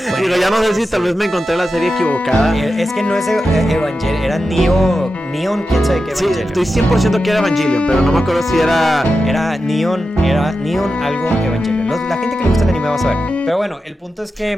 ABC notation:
X:1
M:4/4
L:1/16
Q:1/4=107
K:Am
V:1 name="Bandoneon"
[ea]2 [Bd]2 [ce]2 [Ac]2 [ea]6 z2 | [K:A] z16 | z16 | z16 |
z16 | z16 |]
V:2 name="Clarinet"
z16 | [K:A] z16 | z8 G3 F E3 z | z16 |
z16 | z16 |]
V:3 name="String section"
z16 | [K:A] [CEA]2 z6 [CEA]2 z2 [CEA]2 z2 | [^A,EF]2 z6 [A,EF]2 z2 [A,EF]2 z2 | [B,DF]2 z6 [B,DF]2 z2 [B,DF]2 z2 |
[A,CE]2 z6 [F,G,E]2 z2 [F,G,E]2 z2 | [A,B,E]2 z6 [A,B,E]2 z2 [A,B,E]2 z2 |]
V:4 name="Cello"
z12 B,4 | [K:A] A,2 A,2 B,4 A,2 E,4 G,2 | F,4 E,8 z4 | F,4 D4 C2 B,6 |
A,4 A,2 G,6 B,4 | A,2 A,2 B,4 A,2 B,4 C2 |]
V:5 name="Grand piano" clef=bass
z16 | [K:A] [A,,,A,,E,A,CA]2 z6 [E,,,E,,E,A,CA]2 z2 [A,,,A,,]2 z/2 ^D,,/2 E,,/2 =F,,/2 | [F,,E,F,^A,CF]2 z6 [C,,C,E,A,CF]2 z2 [F,,F,]2 z/2 G,,,/2 =A,,,/2 ^A,,,/2 | [B,,,B,,D,F,B,F]2 z6 [F,,,F,,D,F,B,F]2 z2 [B,,,B,,]2 z2 |
[E,,C,E,A,E]2 z6 [E,,E,G,B,F]2 z2 [B,,,B,,]2 z2 | [A,,,A,,E,A,B,A]2 z6 [E,,,E,,E,A,B,A]2 z2 [A,,,A,,]2 z2 |]
V:6 name="Upright bass" clef=bass
z16 | [K:A] A,,,3/2 z6 z/2 E,,,3/2 z2 z/2 A,,,3/2 z2 z/2 | F,,,3/2 z6 z/2 C,,3/2 z2 z/2 F,,,3/2 z G,,,/2 A,,,/2 ^A,,,/2 | B,,,3/2 z6 z/2 F,,,3/2 z2 z/2 B,,,3/2 z2 z/2 |
E,,3/2 z6 z/2 E,,3/2 z2 z/2 B,,,3/2 z2 z/2 | A,,,3/2 z6 z/2 E,,,3/2 z2 z/2 A,,,3/2 z2 z/2 |]